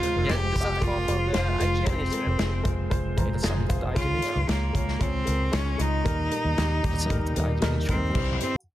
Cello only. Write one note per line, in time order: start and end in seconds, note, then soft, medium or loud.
0.00 0.32 F4 medium
0.31 0.85 G4 medium
0.83 1.35 F4 medium
1.36 1.90 F4 medium
1.88 2.66 C4 medium
3.97 4.51 F4 medium
4.50 5.04 A#3 medium
5.02 5.57 C4 medium
5.55 5.83 C#4 medium
5.81 7.64 D#4 medium
7.90 8.38 C4 medium
8.42 8.56 C4 medium